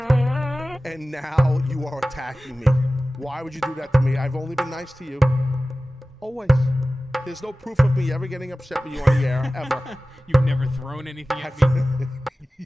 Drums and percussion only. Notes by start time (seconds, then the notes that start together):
0.10 darbuka dum
0.27 darbuka ka
0.43 darbuka ka
0.59 darbuka ka
0.75 darbuka ka
0.91 darbuka ka
1.38 darbuka dum
1.70 darbuka ka
2.03 darbuka tek
2.35 darbuka ka
2.51 darbuka ka
2.66 darbuka dum
2.99 darbuka ka
3.15 darbuka ka
3.47 darbuka ka
3.63 darbuka tek
3.94 darbuka dum
4.58 darbuka tek
5.07 darbuka ka
5.22 darbuka dum
5.54 darbuka ka
5.70 darbuka ka
6.02 darbuka ka
6.49 darbuka dum
6.83 darbuka ka
7.15 darbuka tek
7.63 darbuka ka
7.79 darbuka dum
8.12 darbuka ka
8.60 darbuka ka
8.76 darbuka tek
9.07 darbuka dum
9.39 darbuka ka
9.71 darbuka tek
10.18 darbuka ka
10.34 darbuka dum
10.51 darbuka ka
10.66 darbuka ka
10.82 darbuka ka
10.99 darbuka ka
11.30 darbuka tek
11.62 darbuka dum